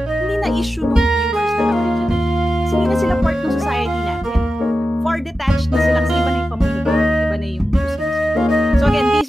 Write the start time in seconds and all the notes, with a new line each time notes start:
Already playing: A#1
0.06 D#4 D#5
0.44 A#3 D#4 G#4 C5
0.81 A#3 D#4 G#4 C#5, muted upright bass stroke
0.96 D#2 A#4 A#5
1.32 G#4 G#5
1.58 A#3 D#4 G#4 C#5
1.71 F4 F5
2.08 D#2 F4 F5
2.72 A#3 D#4 G#4 D#5
2.85 C4 C5
3.09 E2
3.22 D#2 C#4 C#5
3.46 G#3 C#4 F#4 C5
3.61 G#4 G#5
3.85 F4 F5
4.21 A#3 A#4, muted upright bass stroke
4.35 D#2
4.59 A#3 D#4 G#4 C#5
5.35 muted upright bass stroke
5.47 D#2 C#4 C#5
5.72 E3 B3 D#4 A#4 D#5
6.09 F4 F5
6.60 D#2 C#4 C#5
6.85 A#3 D#4 G#4 C#5 D#5
7.60 C#2
7.73 D#2 C#4 C#5
7.98 D#4 D#5
8.35 A#3 D#4 F4 G#4 C#5 F5
8.48 D#4 D#5
8.73 D2 C#4 C#5
8.85 D#2 G#4 G#5